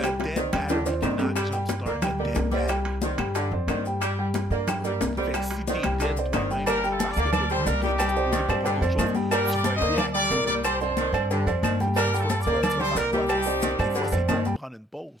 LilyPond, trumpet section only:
\new Staff \with { instrumentName = "Trumpet section" } { \time 4/4 \key g \minor \tempo 4 = 181 r1 | r1 | r1 | r1 |
r1 | \tuplet 3/2 { <g' bes'>4 <f' a'>8~ <f' a'>8 <bes' d''>4 } <bes' d''>8 <a' c''>8 <g' bes'>8 <ees' g'>8~ | <ees' g'>2~ <ees' g'>8 r4. | \tuplet 3/2 { <g' bes'>4 <bes' d''>8~ <bes' d''>8 <c'' ees''>4 } <bes' d''>8 <bes' d''>4 <bes' d''>8 |
<g' c''>8 <a' c''>4. r2 | \tuplet 3/2 { <g' bes'>4 <f' a'>8~ <f' a'>8 <bes' d''>4 } <bes' d''>8 <a' c''>8 <g' bes'>8 <ees' g'>8~ | <ees' g'>2~ <ees' g'>8 r4. | }